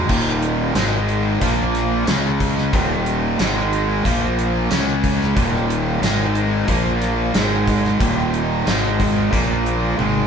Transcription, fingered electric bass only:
0, 0, Header, 1, 2, 480
1, 0, Start_track
1, 0, Tempo, 659341
1, 69, Time_signature, 4, 2, 24, 8
1, 7474, End_track
2, 0, Start_track
2, 0, Title_t, "Fingered electric bass"
2, 0, Program_c, 0, 33
2, 74, Note_on_c, 0, 27, 85
2, 522, Note_off_c, 0, 27, 0
2, 547, Note_on_c, 0, 32, 95
2, 999, Note_off_c, 0, 32, 0
2, 1035, Note_on_c, 0, 34, 90
2, 1483, Note_off_c, 0, 34, 0
2, 1511, Note_on_c, 0, 37, 89
2, 1961, Note_off_c, 0, 37, 0
2, 1991, Note_on_c, 0, 27, 89
2, 2441, Note_off_c, 0, 27, 0
2, 2475, Note_on_c, 0, 32, 91
2, 2923, Note_off_c, 0, 32, 0
2, 2952, Note_on_c, 0, 34, 91
2, 3401, Note_off_c, 0, 34, 0
2, 3434, Note_on_c, 0, 37, 92
2, 3882, Note_off_c, 0, 37, 0
2, 3910, Note_on_c, 0, 27, 96
2, 4360, Note_off_c, 0, 27, 0
2, 4383, Note_on_c, 0, 32, 95
2, 4836, Note_off_c, 0, 32, 0
2, 4866, Note_on_c, 0, 34, 94
2, 5318, Note_off_c, 0, 34, 0
2, 5354, Note_on_c, 0, 32, 90
2, 5802, Note_off_c, 0, 32, 0
2, 5827, Note_on_c, 0, 27, 93
2, 6279, Note_off_c, 0, 27, 0
2, 6312, Note_on_c, 0, 32, 96
2, 6762, Note_off_c, 0, 32, 0
2, 6791, Note_on_c, 0, 34, 90
2, 7243, Note_off_c, 0, 34, 0
2, 7279, Note_on_c, 0, 32, 86
2, 7474, Note_off_c, 0, 32, 0
2, 7474, End_track
0, 0, End_of_file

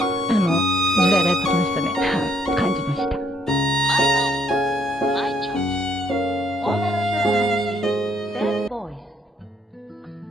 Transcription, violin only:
0, 0, Header, 1, 2, 480
1, 0, Start_track
1, 0, Tempo, 972447
1, 237, Time_signature, 3, 2, 24, 8
1, 716, Tempo, 1010101
1, 2156, Tempo, 1058201
1, 2636, Tempo, 1123596
1, 3116, Tempo, 1160542
1, 3950, End_track
2, 0, Start_track
2, 0, Title_t, "Violin"
2, 0, Program_c, 0, 40
2, 3, Note_on_c, 0, 85, 83
2, 241, Note_off_c, 0, 85, 0
2, 245, Note_on_c, 0, 87, 112
2, 718, Note_on_c, 0, 85, 86
2, 725, Note_off_c, 0, 87, 0
2, 956, Note_on_c, 0, 82, 74
2, 963, Note_off_c, 0, 85, 0
2, 1195, Note_on_c, 0, 85, 78
2, 1202, Note_off_c, 0, 82, 0
2, 1432, Note_off_c, 0, 85, 0
2, 1679, Note_on_c, 0, 82, 114
2, 2158, Note_on_c, 0, 80, 76
2, 2164, Note_off_c, 0, 82, 0
2, 2643, Note_on_c, 0, 78, 80
2, 2650, Note_off_c, 0, 80, 0
2, 2877, Note_on_c, 0, 77, 64
2, 2883, Note_off_c, 0, 78, 0
2, 3113, Note_off_c, 0, 77, 0
2, 3116, Note_on_c, 0, 77, 101
2, 3601, Note_on_c, 0, 75, 62
2, 3607, Note_off_c, 0, 77, 0
2, 3950, Note_off_c, 0, 75, 0
2, 3950, End_track
0, 0, End_of_file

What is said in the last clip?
あの、時代がやってきましたね。はい。感じました。My body, my choice. 女の人の話、フェンボイス。